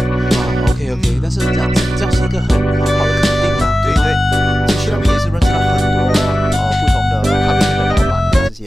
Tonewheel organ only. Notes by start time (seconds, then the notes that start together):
Already playing: F#3 B3 D4 F#4
1.39 F#3 B3 D4 F#4 E5
1.76 D5
2.13 F#5
2.48 G3 B3 D4 F#4
4.31 G3 B3 D4 F#4
5.41 G3 B3 D4 F#4
7.22 G3 B3 D4 G4
8.31 F#3 A#3 C#4 E4